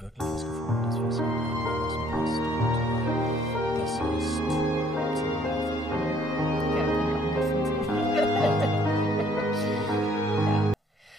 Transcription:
0.19 2.09 D#2 soft
0.19 3.99 D#2 soft
0.19 2.09 A#3 soft
0.19 2.09 G4 soft
0.19 triangle soft
0.68 1.46 A#2 soft
1.17 1.95 D#4 soft
1.17 2.10 C6 soft
1.65 2.42 A#4 soft
2.12 3.98 D#2 soft
2.12 3.05 A#3 soft
2.12 3.05 G4 soft
2.12 3.03 A#4 soft
2.12 3.07 A#5 soft
2.59 3.35 A#2 soft
3.06 3.99 A#3 soft
3.06 3.83 D#4 soft
3.06 3.99 G4 soft
3.06 3.54 C5 soft
3.06 4.01 G5 soft
3.55 4.02 A#4 soft
4.00 5.87 D#2 soft
4.00 7.87 D#2 soft
4.00 5.89 C4 soft
4.00 5.89 G#4 soft
4.00 4.49 G#4 soft
4.00 4.97 G#5 medium
4.48 5.25 D#3 soft
4.48 4.97 C5 soft
4.96 5.72 D#4 soft
4.96 5.45 A#4 soft
4.96 5.90 F5 soft
5.44 5.92 G#4 soft
5.44 6.20 C5 soft
5.90 7.87 D#2 soft
5.90 7.86 C4 soft
5.90 7.86 G#4 soft
5.90 6.39 C5 soft
5.90 7.40 D#5 soft
6.39 7.18 D#3 soft
6.39 6.88 A#4 soft
6.87 7.70 D#4 soft
6.87 7.39 G#4 soft
7.36 7.91 G4 soft
7.36 7.89 C5 soft
7.40 7.92 C5 soft
7.88 9.83 G#2 soft
7.88 10.74 G#2 soft
7.88 8.86 B3 soft
7.88 8.88 G#4 soft
7.88 8.86 G#4 soft
7.88 8.87 F5 medium
8.39 9.17 D#3 soft
8.85 9.86 B3 soft
8.85 9.67 D#4 soft
8.85 9.86 G#4 soft
8.85 9.37 B4 soft
8.85 9.81 D#5 soft
9.37 10.74 A#4 soft
9.37 10.18 B4 soft
9.82 9.89 A#5 soft
9.88 10.74 G#2 soft
9.88 10.74 B3 soft
9.88 10.74 G#4 soft
9.88 10.74 G#5 medium
10.37 10.74 D#3 soft

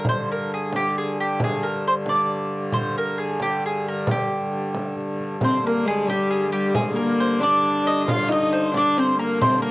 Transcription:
0.05 5.41 G2 medium
0.05 5.41 D3 medium
0.05 frame drum medium
0.09 0.28 C5 medium
0.32 0.51 A#4 medium
0.54 0.73 G#4 medium
0.73 0.97 G4 medium
0.73 frame drum medium
0.98 1.20 G#4 medium
1.20 1.40 G4 medium
1.40 1.65 G#4 medium
1.40 frame drum medium
1.63 1.83 A#4 medium
1.87 1.93 C5 medium
2.06 2.71 D5 medium
2.06 frame drum medium
2.72 2.97 C5 medium
2.72 frame drum medium
2.98 3.18 A#4 medium
3.18 3.41 G#4 medium
3.40 3.64 G4 medium
3.40 frame drum medium
3.66 3.85 G#4 medium
3.88 4.10 A#4 medium
4.07 frame drum medium
4.11 4.95 G4 medium
4.30 frame drum soft
4.75 frame drum medium
4.96 frame drum soft
5.20 frame drum soft
5.41 9.71 G2 medium
5.41 9.71 D3 medium
5.41 5.62 C4 medium
5.41 5.66 C5 medium
5.41 frame drum medium
5.66 5.87 A#3 medium
5.66 5.88 A#4 medium
5.85 6.08 G#3 medium
5.85 6.09 G#4 medium
6.06 6.51 G3 medium
6.06 6.30 G4 medium
6.06 frame drum medium
6.31 6.51 G#4 medium
6.52 6.76 G3 medium
6.52 6.75 G4 medium
6.74 6.96 G#3 medium
6.74 6.98 G#4 medium
6.74 frame drum medium
6.96 7.42 A#3 medium
6.96 7.19 A#4 medium
7.20 7.43 C5 medium
7.40 8.08 D4 medium
7.40 7.84 D5 loud
7.40 frame drum medium
7.87 8.09 D#5 medium
8.08 8.30 F4 medium
8.08 8.29 F5 loud
8.08 frame drum medium
8.29 8.74 D#4 medium
8.29 8.52 D#5 medium
8.53 8.76 C5 medium
8.74 8.99 D4 medium
8.74 8.97 D5 medium
8.74 frame drum medium
8.97 9.19 C4 medium
8.97 9.19 C5 medium
9.19 9.44 A#3 medium
9.19 9.40 A#4 medium
9.42 9.63 C4 medium
9.42 9.62 C5 medium
9.42 frame drum medium
9.62 9.71 A#3 medium
9.62 9.71 A#4 medium
9.62 frame drum soft

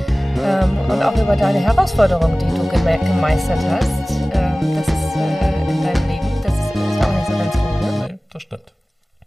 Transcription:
0.08 0.37 C#2 loud
0.08 2.18 A#3 medium
0.08 2.18 G#4 medium
0.08 2.17 F5 medium
0.08 kick medium
0.08 crash medium
0.35 0.53 C#3 medium
0.35 open hi-hat medium
0.51 closed hi-hat soft
0.62 0.89 C#2 medium
0.62 kick loud
0.62 closed hi-hat medium
0.88 1.06 C#3 medium
0.88 open hi-hat medium
1.04 closed hi-hat soft
1.15 1.25 C#2 medium
1.15 kick medium
1.15 closed hi-hat medium
1.30 1.38 C#2 medium
1.42 1.60 C#3 medium
1.42 open hi-hat medium
1.57 closed hi-hat soft
1.68 1.86 E1 medium
1.68 kick loud
1.68 closed hi-hat medium
1.94 2.13 F1 medium
1.94 open hi-hat medium
2.10 closed hi-hat soft
2.21 2.49 F#1 loud
2.21 4.30 C#4 medium
2.21 4.31 A#4 medium
2.21 4.31 F#5 medium
2.21 kick medium
2.21 closed hi-hat medium
2.48 2.66 F#2 medium
2.48 open hi-hat medium
2.64 closed hi-hat soft
2.75 2.93 F#1 medium
2.75 kick loud
2.75 snare loud
2.75 clap medium
2.75 closed hi-hat medium
3.01 3.20 F#2 medium
3.01 open hi-hat medium
3.17 closed hi-hat soft
3.29 3.39 F#1 medium
3.29 kick medium
3.29 closed hi-hat medium
3.43 3.57 F#1 medium
3.55 3.73 F#2 medium
3.55 open hi-hat medium
3.70 closed hi-hat medium
3.81 3.99 C#2 medium
3.81 kick loud
3.81 snare loud
3.81 clap medium
3.81 closed hi-hat medium
4.08 4.27 D2 medium
4.08 open hi-hat medium
4.22 closed hi-hat soft
4.34 4.53 D#2 medium
4.34 6.44 C#4 medium
4.34 6.44 A#4 medium
4.34 6.44 G5 medium
4.34 kick medium
4.34 closed hi-hat medium
4.62 4.80 D#3 medium
4.62 open hi-hat medium
4.77 closed hi-hat soft
4.88 5.06 D#2 medium
4.88 kick loud
4.88 snare loud
4.88 clap medium
4.88 closed hi-hat medium
5.15 5.33 D#3 medium
5.15 open hi-hat medium
5.30 closed hi-hat soft
5.41 5.52 D#2 loud
5.41 kick medium
5.41 closed hi-hat medium
5.56 5.64 D#2 medium
5.67 5.86 D#3 medium
5.67 open hi-hat medium
5.83 closed hi-hat medium
5.94 6.13 F#1 medium
5.94 kick loud
5.94 snare loud
5.94 clap medium
5.94 closed hi-hat medium
6.22 6.39 G1 medium
6.22 open hi-hat medium
6.36 closed hi-hat soft
6.48 6.66 G#1 loud
6.48 8.07 F4 medium
6.48 8.07 D#5 medium
6.48 8.07 G#5 medium
6.48 kick medium
6.48 closed hi-hat medium
6.75 7.03 G#2 medium
6.75 open hi-hat medium
6.90 closed hi-hat soft
7.01 7.19 G#1 medium
7.01 kick loud
7.01 snare loud
7.01 clap medium
7.01 closed hi-hat medium
7.28 7.46 G#2 medium
7.28 open hi-hat medium
7.43 closed hi-hat soft
7.54 7.64 G#1 medium
7.54 kick loud
7.54 closed hi-hat medium
7.70 7.78 G#1 medium
7.81 7.99 G#2 medium
7.81 open hi-hat medium
7.96 closed hi-hat soft

